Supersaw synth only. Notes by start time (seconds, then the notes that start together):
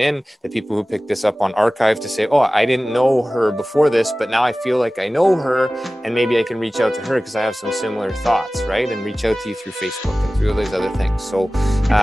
0.74 E5
1.34 D5
1.95 D5
2.54 E5
2.84 D5
3.29 E5
3.44 D5
3.74 D5
4.04 E5
4.49 D5
5.54 C5
6.14 B4
6.74 B4
7.34 C5
7.64 B4
8.09 C5
8.24 B4
8.54 B4
8.84 C5
9.29 B4
9.74 B4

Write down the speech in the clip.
in. The people who pick this up on archive to say, "Oh, I didn't know her before this, but now I feel like I know her, and maybe I can reach out to her because I have some similar thoughts, right?" And reach out to you through Facebook and through all these other things. So, um, I